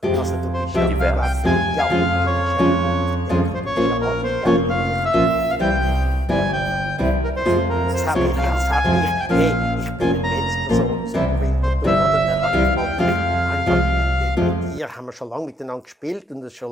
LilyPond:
<<
  \new Staff \with { instrumentName = "Bandoneon" } { \time 4/4 \key f \minor \tempo 4 = 130 r4 c''8 e''8 f''8 g''8 aes''8. f''16~ | f''8. des''2 r8. c''16 des''16~ | des''8 bes'8 c''8 des''8 f''8. e''4 f''16 | g''4 r8 aes''8 g''4 r8 bes'16 c''16~ |
c''8 bes'8 c''8 des''8 f''8. aes''4 g''16 | f''4 r8 aes''8 bes''4 r4 | r4 c''8 e''4~ e''16 f''8. g''8 | f''2. r4 | }
  \new Staff \with { instrumentName = "Nylon-string guitar" } { \clef bass \time 4/4 \key f \minor <c f aes c' g'>8 r4 <c f aes c' g'>8 r4 <c f aes c' g'>8 r8 | <des f aes des' f'>8 r4 <des f aes des' f'>8 r4 <des f aes des' f'>8 r8 | <f bes des' f'>8 r4 <f bes des' f'>8 r4 <f bes des' f'>8 r8 | <c e g c' e'>8 r4 <c e g c' e'>8 r4 <c e g c' e'>8 r8 |
<c f aes c' f'>8 r4 <c f aes c' f'>8 r4 <c f aes c' f'>8 r8 | <f bes des' f'>8 r4 <f bes des' f'>8 r4 <f bes des' f'>8 r8 | <c e g c' e'>8 r4 <c e g c' e'>8 r4 <c e g c' e'>8 r8 | <c f aes c' f'>8 r4 <c f aes c' f'>8 r4 <c f aes c' f'>8 r8 | }
  \new Staff \with { instrumentName = "Double bass" } { \clef bass \time 4/4 \key f \minor f,4. c,4. f,8 ees,8 | f,4. f,4. f,8 aes,,8 | bes,,4. f,,4. bes,,8 bes,,8 | c,4. g,,4. c,8 r8 |
f,4. c,4. f,8 r8 | bes,,4. f,,4. bes,,8 r8 | c,4. g,,4. c,8 ees,8 | f,4. c,4. f,8 r8 | }
>>